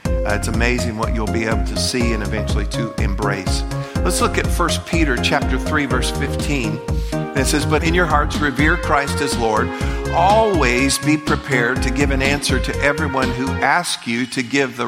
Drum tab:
HH |x-x-x-x-x-x-x-x-|x-x-x-x-x-x-x-x-|x-x-x-x-x-x-x-x-|x-x-x-x-x-x-x-x-|
SD |----------------|----------------|----------------|----o-----------|
T1 |----------------|----------------|----------------|------------o---|
T2 |----------------|----------------|----------------|--------------o-|
FT |----------------|----------------|----------------|---------------o|
BD |o---o---o---o---|o---o---o---o---|o---o---o---o---|o---o---o---o---|

HH |x-x-x-x-x-x-x-x-|x-x-x-x-x-x-x-x-|x-x-x-x-x-x-x-x-|
SD |----o-------o---|----o-------o---|----o-------o---|
T1 |----------------|----------------|----------------|
T2 |----------------|----------------|----------------|
FT |----------------|----------------|----------------|
BD |o-o---o---------|o-----o---------|o-o---o---------|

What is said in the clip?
uh, it's amazing what you'll be able to see and eventually to embrace. Let's look at 1 Peter chapter 3 verse 15. And it says, "But in your hearts revere Christ as Lord. Always be prepared to give an answer to everyone who asks you to give the